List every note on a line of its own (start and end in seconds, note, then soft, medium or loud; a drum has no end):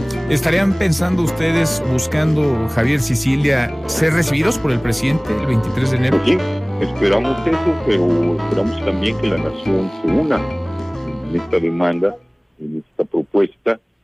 0.00 0.65 B1 medium
0.00 0.42 G3 loud
0.00 high bongo soft
0.00 low bongo medium
0.13 0.25 F3 medium
0.13 0.26 F4 medium
0.13 0.26 F5 medium
0.13 high conga medium
0.13 short guiro medium
0.13 claves medium
0.27 0.51 F3 medium
0.27 0.52 F4 medium
0.27 0.52 F5 medium
0.27 high bongo loud
0.27 high conga soft
0.42 0.82 F3 medium
0.42 high bongo loud
0.42 high conga soft
0.56 0.68 A3 medium
0.56 0.68 A4 medium
0.56 0.68 B4 medium
0.56 low bongo medium
0.56 high conga loud
0.56 short guiro medium
0.56 claves medium
0.70 1.10 E2 loud
0.70 0.94 E3 medium
0.70 0.94 E4 medium
0.70 0.94 E5 medium
0.70 high conga soft
0.70 short guiro medium
0.85 high conga soft
0.85 long guiro medium
0.85 claves medium
0.98 1.22 G#3 medium
0.98 1.22 G#4 medium
0.98 1.22 B4 medium
0.98 low bongo medium
0.98 high conga soft
1.12 1.78 A1 medium
1.12 low bongo medium
1.12 high conga medium
1.12 short guiro medium
1.26 1.42 E2 medium
1.26 1.38 E3 medium
1.26 1.43 C4 medium
1.26 1.39 E4 medium
1.26 1.39 E5 medium
1.26 low bongo medium
1.26 high conga medium
1.26 short guiro medium
1.41 1.53 G2 medium
1.41 1.55 E4 loud
1.41 high bongo medium
1.41 high conga soft
1.41 claves medium
1.54 1.84 G2 medium
1.54 1.79 G3 medium
1.54 1.85 D4 loud
1.54 1.79 G4 medium
1.54 1.79 A4 medium
1.54 high conga soft
1.70 high bongo medium
1.70 high conga medium
1.70 short guiro medium
1.83 2.12 E2 medium
1.83 2.23 E2 medium
1.83 2.07 E3 medium
1.83 2.13 C4 medium
1.83 2.08 E4 medium
1.83 2.08 E5 medium
1.83 high bongo soft
1.83 high conga soft
1.83 short guiro medium
1.98 high bongo medium
1.98 high conga soft
1.98 long guiro medium
1.98 claves medium
2.11 2.40 C2 medium
2.11 2.36 G3 medium
2.11 2.42 A3 medium
2.11 2.36 G4 medium
2.11 2.36 A4 medium
2.11 high bongo soft
2.11 high conga soft
2.26 2.92 E2 medium
2.26 high bongo soft
2.26 low bongo medium
2.26 high conga medium
2.26 short guiro medium
2.39 2.97 D2 medium
2.39 2.52 E3 medium
2.39 2.98 A#3 medium
2.39 2.53 E4 medium
2.39 2.53 E5 medium
2.39 high bongo soft
2.39 high conga soft
2.39 short guiro medium
2.39 claves medium
2.55 2.78 E3 medium
2.55 2.78 E4 medium
2.55 2.79 E5 medium
2.55 high bongo medium
2.55 high conga soft
2.55 long guiro medium
2.70 high conga soft
2.83 2.95 G3 medium
2.83 2.95 G4 medium
2.83 2.95 A#4 medium
2.83 high bongo medium
2.83 high conga medium
2.83 short guiro medium
2.83 claves medium
2.97 3.24 A1 medium
2.97 3.21 E3 medium
2.97 3.21 E4 medium
2.97 3.21 E5 medium
2.97 high bongo soft
2.97 high conga soft
2.97 short guiro medium
3.12 high bongo medium
3.12 high conga soft
3.12 long guiro medium
3.12 claves medium
3.25 3.40 C#2 medium
3.25 3.49 G3 medium
3.25 3.49 G4 medium
3.25 3.49 A4 medium
3.25 high bongo soft
3.25 high conga soft
3.40 4.06 D2 medium
3.40 high bongo soft
3.40 low bongo medium
3.40 high conga medium
3.40 short guiro medium
3.54 3.78 F3 medium
3.54 3.78 F4 medium
3.54 3.79 F5 medium
3.54 high bongo soft
3.54 high conga medium
3.54 short guiro medium
3.69 3.82 C2 medium
3.69 3.83 A3 medium
3.69 high bongo medium
3.69 high conga soft
3.69 long guiro medium
3.69 claves medium
3.82 4.14 C2 medium
3.82 4.06 A3 medium
3.82 4.14 A3 medium
3.82 4.06 A4 medium
3.82 4.06 C5 medium
3.82 high conga soft
3.97 high bongo medium
3.97 high conga medium
3.97 short guiro medium
4.11 4.51 A1 loud
4.11 4.26 G2 medium
4.11 4.34 F3 medium
4.11 4.26 E4 medium
4.11 4.35 F4 medium
4.11 4.35 F5 medium
4.11 high bongo soft
4.11 high conga soft
4.11 short guiro medium
4.26 4.33 F2 medium
4.26 4.33 D4 medium
4.26 high bongo medium
4.26 high conga soft
4.26 long guiro medium
4.26 claves medium
4.40 4.67 A2 medium
4.40 4.63 A3 medium
4.40 4.68 E4 medium
4.40 4.63 A4 medium
4.40 4.64 C5 medium
4.40 high bongo soft
4.40 high conga soft
4.54 5.20 A1 medium
4.54 high bongo soft
4.54 low bongo medium
4.54 high conga medium
4.54 short guiro medium
4.68 4.82 F2 medium
4.68 4.80 E3 medium
4.68 4.83 D4 medium
4.68 4.80 E4 medium
4.68 4.80 E5 medium
4.68 high bongo soft
4.68 high conga soft
4.68 short guiro medium
4.68 claves medium
4.82 4.97 E2 medium
4.82 5.06 E3 medium
4.82 5.00 B3 medium
4.82 5.06 E4 medium
4.82 5.06 E5 medium
4.82 high bongo medium
4.82 high conga soft
4.96 5.25 E2 medium
4.96 5.26 C4 medium
4.96 high bongo medium
4.96 high conga soft
5.10 5.22 G3 medium
5.10 5.22 G4 medium
5.10 5.23 A4 medium
5.10 low bongo loud
5.10 high conga medium
5.10 short guiro medium
5.10 claves medium
5.24 5.51 D2 medium
5.24 5.78 F#2 medium
5.24 5.48 D3 medium
5.24 5.79 C4 medium
5.24 5.48 D4 medium
5.24 5.48 D5 medium
5.24 high bongo medium
5.24 short guiro medium
5.38 high conga soft
5.38 long guiro medium
5.38 claves medium
5.53 5.67 A1 medium
5.53 5.77 F#3 medium
5.53 5.77 F#4 medium
5.53 5.77 A4 medium
5.53 low bongo medium
5.53 high conga soft
5.67 6.33 G1 medium
5.67 low bongo medium
5.67 high conga medium
5.67 short guiro medium
5.81 5.96 F#2 medium
5.81 6.05 D3 medium
5.81 6.05 D4 medium
5.81 5.96 D4 medium
5.81 6.05 D5 medium
5.81 low bongo medium
5.81 high conga medium
5.81 short guiro medium
5.96 6.10 B2 medium
5.96 6.10 G4 medium
5.96 high bongo medium
5.96 high conga soft
5.96 claves medium
6.10 6.38 G2 medium
6.10 6.34 G3 medium
6.10 6.38 E4 loud
6.10 6.34 G4 medium
6.10 6.34 B4 medium
6.10 high conga soft
6.24 high bongo medium
6.24 high conga medium
6.24 short guiro medium
6.38 6.59 F2 medium
6.38 6.78 G2 medium
6.38 6.62 D3 medium
6.38 6.59 D4 loud
6.38 6.62 D4 medium
6.38 6.62 D5 medium
6.38 high bongo soft
6.38 high conga soft
6.38 short guiro medium
6.53 high bongo medium
6.53 high conga soft
6.53 long guiro medium
6.53 claves medium
6.60 6.70 C2 medium
6.60 6.69 A#3 medium
6.67 6.97 D2 medium
6.67 6.91 G3 medium
6.67 6.98 B3 loud
6.67 6.90 G4 medium
6.67 6.91 B4 medium
6.67 high bongo soft
6.67 high conga soft
6.81 7.47 B1 medium
6.81 high bongo soft
6.81 low bongo medium
6.81 high conga medium
6.81 short guiro medium
6.95 7.12 G2 medium
6.95 7.07 D3 medium
6.95 7.07 D4 medium
6.95 7.11 E4 medium
6.95 7.07 D5 medium
6.95 high bongo soft
6.95 high conga soft
6.95 short guiro medium
6.95 claves medium
7.09 7.24 B2 medium
7.09 7.33 D3 medium
7.09 7.33 D4 medium
7.09 7.24 G4 loud
7.09 7.33 D5 medium
7.09 high bongo medium
7.09 high conga soft
7.09 long guiro medium
7.23 7.51 A2 medium
7.23 7.51 F4 loud
7.23 high conga soft
7.38 7.50 F3 medium
7.38 7.50 F4 medium
7.38 7.50 A4 medium
7.38 high bongo medium
7.38 high conga medium
7.38 short guiro medium
7.38 claves medium
7.52 7.78 E2 loud
7.52 7.83 G#2 medium
7.52 7.75 D3 medium
7.52 7.76 D4 medium
7.52 7.82 E4 loud
7.52 7.76 D5 medium
7.52 high bongo soft
7.52 high conga soft
7.52 short guiro medium
7.66 high bongo medium
7.66 high conga soft
7.66 long guiro medium
7.66 claves medium
7.80 7.93 B1 medium
7.80 8.09 E2 medium
7.80 8.04 G#3 medium
7.80 8.09 C4 medium
7.80 8.04 G#4 medium
7.80 8.04 B4 medium
7.80 high bongo soft
7.80 high conga soft
7.94 8.60 A1 medium
7.94 high bongo soft
7.94 low bongo medium
7.94 high conga medium
7.94 short guiro medium
8.09 8.36 E2 medium
8.09 8.32 E3 medium
8.09 8.36 C4 medium
8.09 8.33 E4 medium
8.09 8.33 E5 medium
8.09 high bongo soft
8.09 high conga medium
8.09 short guiro medium
8.23 high bongo medium
8.23 high conga soft
8.23 long guiro medium
8.23 claves medium
8.37 8.77 G2 medium
8.37 8.61 G3 medium
8.37 8.78 E4 loud
8.37 8.61 G4 medium
8.37 8.61 A4 medium
8.37 high conga soft
8.51 high bongo medium
8.51 high conga medium
8.51 short guiro medium
8.65 9.05 E2 medium
8.65 8.89 E3 medium
8.65 8.89 E4 medium
8.65 8.90 E5 medium
8.65 high bongo soft
8.65 high conga soft
8.65 short guiro medium
8.80 9.10 G2 medium
8.80 9.11 D4 medium
8.80 high bongo medium
8.80 high conga soft
8.80 long guiro medium
8.80 claves medium
8.94 9.17 G3 medium
8.94 9.18 G4 medium
8.94 9.18 A4 medium
8.94 high bongo soft
8.94 high conga soft
9.08 9.35 A1 medium
9.08 9.37 E2 medium
9.08 9.36 C4 medium
9.08 high bongo soft
9.08 low bongo medium
9.08 high conga medium
9.08 short guiro medium
9.23 9.34 E3 medium
9.23 9.35 E4 medium
9.23 9.35 E5 medium
9.23 high bongo soft
9.23 high conga soft
9.23 short guiro medium
9.23 claves medium
9.36 9.47 A1 medium
9.36 9.64 E2 medium
9.36 9.63 C4 medium
9.36 9.46 E4 medium
9.36 9.46 G4 medium
9.36 9.46 A4 medium
9.36 low bongo medium
9.36 high conga medium
9.36 long guiro medium
9.36 claves loud
9.65 9.76 A1 medium
9.65 9.81 G2 medium
9.65 9.82 D4 medium
9.65 9.75 E4 medium
9.65 9.74 G4 medium
9.65 9.74 A4 medium
9.65 low bongo medium
9.65 high conga medium
9.65 long guiro medium
9.65 claves medium
9.79 10.36 G#2 medium
9.79 10.21 E4 medium
10.07 10.18 C2 medium
10.07 10.17 C4 medium
10.07 10.17 E4 medium
10.07 10.17 G#4 medium
10.07 low bongo medium
10.07 high conga medium
10.07 long guiro medium
10.07 claves medium
10.36 10.47 C2 medium
10.36 10.68 E2 medium
10.36 10.45 C4 medium
10.36 10.68 C4 medium
10.36 10.45 E4 medium
10.36 10.45 G#4 medium
10.36 low bongo medium
10.36 high conga loud
10.36 long guiro medium
10.36 claves medium
10.50 10.90 F2 medium
10.50 high bongo medium
10.50 high conga soft
10.50 long guiro medium
10.50 claves medium
10.65 10.95 G2 medium
10.65 10.88 A3 medium
10.65 10.97 E4 loud
10.65 10.88 A4 medium
10.65 10.89 C5 medium
10.65 high conga soft
10.79 high bongo medium
10.79 high conga medium
10.79 short guiro medium
10.93 11.33 C2 loud
10.93 11.24 E2 medium
10.93 11.16 E3 medium
10.93 11.25 C4 medium
10.93 11.17 E4 medium
10.93 11.17 E5 medium
10.93 high conga soft
10.93 short guiro medium
11.08 high bongo medium
11.08 high conga soft
11.08 long guiro medium
11.08 claves medium
11.22 11.37 F2 medium
11.22 11.45 A3 medium
11.22 11.37 D4 medium
11.22 11.45 A4 medium
11.22 11.46 C5 medium
11.22 high bongo soft
11.22 high conga soft
11.36 11.61 E2 medium
11.36 11.42 G2 medium
11.36 11.43 E4 loud
11.36 high bongo soft
11.36 low bongo medium
11.36 high conga medium
11.36 short guiro medium
11.47 11.54 A2 medium
11.47 11.62 E3 medium
11.47 11.54 F#4 medium
11.51 11.66 B2 medium
11.51 11.62 E4 medium
11.51 11.68 G4 medium
11.51 11.62 E5 medium
11.51 high bongo soft
11.51 high conga soft
11.51 short guiro medium
11.51 claves medium
11.65 12.51 B2 medium
11.65 11.88 E3 medium
11.65 11.88 E4 medium
11.65 12.51 G#4 loud
11.65 11.88 E5 medium
11.65 high bongo medium
11.65 high conga soft
11.79 high conga soft
11.93 12.05 G#3 medium
11.93 12.05 G#4 medium
11.93 12.05 B4 medium
11.93 high bongo medium
11.93 high conga medium
11.93 short guiro medium
11.93 claves medium
12.07 12.33 B1 medium
12.07 12.31 E3 medium
12.07 12.31 E4 medium
12.07 12.31 E5 medium
12.07 high bongo soft
12.07 high conga soft
12.07 short guiro medium
12.21 high bongo medium
12.21 high conga soft
12.21 long guiro medium
12.21 claves medium
12.35 12.48 D2 medium
12.35 12.59 G#3 medium
12.35 12.59 G#4 medium
12.35 12.59 B4 medium
12.35 high bongo soft
12.35 high conga soft
12.49 12.74 E2 medium
12.49 high bongo soft
12.49 low bongo medium
12.49 high conga medium
12.49 short guiro medium
12.64 12.76 E3 medium
12.64 12.76 E4 medium
12.64 12.77 E5 medium
12.64 high bongo soft
12.64 high conga medium
12.64 short guiro medium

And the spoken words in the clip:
¿Estarían pensando ustedes, buscando, Javier Sicilia, ser recibidos por el presidente el 23 de enero? Pues sí, esperamos eso, pero esperamos también que la nación se una en esta demanda, en esta propuesta,